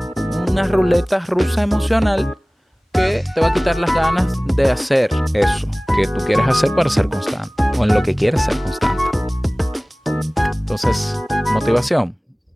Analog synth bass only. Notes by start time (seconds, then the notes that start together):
0.16 A1
0.47 G#1
1.40 D#2
1.71 C#2
2.17 C#2
2.95 F#1
3.41 F#1
3.88 F#1
4.18 B1
5.11 D#2
5.42 G#1
5.89 G#1
6.35 G#1
6.66 C#2
7.59 C#2
7.90 F#1
8.36 F#1
8.82 F#1
9.13 B1
10.06 D#2
10.37 G#1
10.83 G#1
11.30 G#1
11.61 C#2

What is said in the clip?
Una ruleta rusa emocional que te va a quitar las ganas de hacer eso que tú quieres hacer para ser constante o en lo que quieres ser constante. Entonces, motivación,